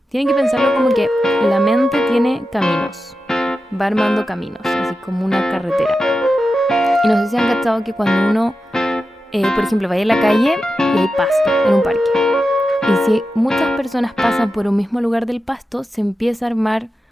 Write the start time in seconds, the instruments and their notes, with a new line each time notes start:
0.25 soft synth lead C#5
0.42 soft synth lead D#5
0.57 clean electric guitar C#4 F4 A#4, soft synth lead C#5
0.76 soft synth lead C5
0.94 soft synth lead A#4
1.24 clean electric guitar C#4 F4 A#4
1.44 soft synth lead C#5
1.77 soft synth lead C#5
1.93 clean electric guitar C#4 F4 A#4, soft synth lead A#4
2.61 clean electric guitar C#4 F4 C5
3.29 clean electric guitar C4 F4 A4
3.97 clean electric guitar C4 F4 C5
4.65 clean electric guitar C4 F4 A4
5.32 clean electric guitar C4 F4 A4
5.69 soft synth lead C#5
5.85 soft synth lead D#5
6.00 clean electric guitar C#4 F4 A#4, soft synth lead C#5
6.21 soft synth lead C5
6.38 soft synth lead A#4
6.54 soft synth lead C#5
6.70 clean electric guitar C#4 F4 A#4, soft synth lead F5
6.87 soft synth lead F5
7.38 clean electric guitar C#4 F4 A#4
8.06 clean electric guitar C#4 F4 A#4
8.75 clean electric guitar C4 F4 A4
9.43 clean electric guitar C4 F4 C5
10.11 clean electric guitar C#4 F4 A#4
10.29 clean electric guitar C5
10.46 clean electric guitar C#5
10.63 clean electric guitar F5
10.79 clean electric guitar C#4 F4 C#5 A5
10.97 clean electric guitar A#5
11.13 soft synth lead C#5
11.30 soft synth lead D#5
11.47 clean electric guitar C#4 F4 A#4, soft synth lead C#5
11.64 soft synth lead C5
11.82 soft synth lead A#4
12.15 clean electric guitar C#4 F4 A#4
12.33 soft synth lead C#5
12.68 soft synth lead C#5
12.82 clean electric guitar C#4 F4 A#4, soft synth lead A#4
13.50 clean electric guitar C#4 F4 A#4
14.18 clean electric guitar C4 F4 A4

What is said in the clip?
Tienen que pensarlo como que la mente tiene caminos, va armando caminos, así como una carretera. Y no sé si han cachado que cuando uno, eh, por ejemplo, vaya a la calle y hay pasto en un parque, y si muchas personas pasan por un mismo lugar del pasto, se empieza a armar